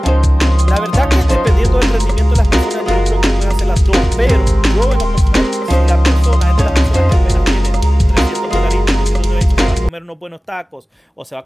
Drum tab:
RD |----------------|x-x-x-x-x-x-x-x-|x-x-x-x-x-x-x-x-|x-x-x-x-x-x-x-x-|
HH |x-x-x-oxxxxxx-x-|x-x-x-xxx-xxx-x-|x-x-x-oxx-xxx-x-|x-x-x-xxx-xxx-x-|
SH |--x---xx--x--xx-|--x---xx--x--xx-|--x---xx--x--xx-|--x---xx--x--xx-|
SD |----o--r----or--|----o--r----or-r|----o--r----or--|----o--r----or-r|
BD |--o-------o--o--|o-o-------o-----|----------o--o--|o-o-------o-----|

RD |x-x-x-x-x-x-x-x-|x-x-x-x-x-x-x-x-|x-x-x-x-x-x-x-x-|
HH |x-x-x-oxx-xxx-x-|x-x-x-xxx-xxx-x-|x-x-x-oxx-xxx-x-|
SH |--x---xx--x--xx-|--x---xx--x--xx-|--x---xx--x--xx-|
SD |----o--r----or--|----o--r----or-r|----o--r----or--|
BD |----------o--o--|o-o-------o-----|----------o--o--|